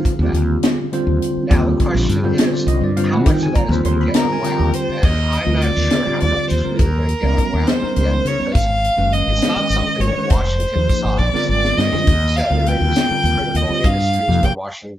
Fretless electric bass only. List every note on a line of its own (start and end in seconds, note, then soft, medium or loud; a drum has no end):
0.19 0.31 D#2 medium
0.33 0.56 D#2 medium
1.07 1.18 D#2 medium
1.37 muted fretless electric bass stroke soft
1.51 1.74 D#2 loud
1.94 2.06 A#1 medium
2.09 2.32 G2 medium
2.67 2.79 C2 medium
2.81 3.26 G2 medium
3.26 3.49 D#3 loud
3.69 3.81 D#2 loud
3.85 4.08 D#2 medium
4.59 4.71 D#2 medium
4.88 muted fretless electric bass stroke soft
5.03 5.36 D#2 medium
5.47 5.69 D2 medium
5.77 5.88 D#2 medium
6.07 muted fretless electric bass stroke soft
6.22 6.33 D#2 medium
6.37 muted fretless electric bass stroke soft
6.51 6.62 D#2 medium
6.66 muted fretless electric bass stroke soft
6.80 7.13 D#2 medium
7.23 7.34 C#2 medium
7.39 muted fretless electric bass stroke soft
7.54 7.64 D#2 medium
7.83 muted fretless electric bass stroke soft
7.97 8.19 C#2 medium
8.25 8.37 C#3 medium
8.41 muted fretless electric bass stroke soft
8.55 8.88 G#1 medium
8.98 9.21 F#1 medium
9.27 9.39 G#1 medium
9.56 muted fretless electric bass stroke soft
9.70 9.82 G#1 medium
10.00 10.12 G#1 medium
10.15 muted fretless electric bass stroke soft
10.30 10.64 F1 medium
10.76 10.87 D#2 medium
10.89 muted fretless electric bass stroke soft
11.05 11.16 G#1 medium
11.19 11.30 A#1 medium
11.49 11.71 G#1 medium
11.77 11.89 G2 medium
11.93 muted fretless electric bass stroke soft
12.07 12.41 D#2 medium
12.51 12.73 D2 medium
12.81 12.92 D#2 medium
13.10 muted fretless electric bass stroke soft
13.24 13.35 D#2 medium
13.40 muted fretless electric bass stroke soft
13.54 13.66 D#2 medium
13.69 muted fretless electric bass stroke soft
13.85 14.18 G2 medium
14.28 14.39 F2 medium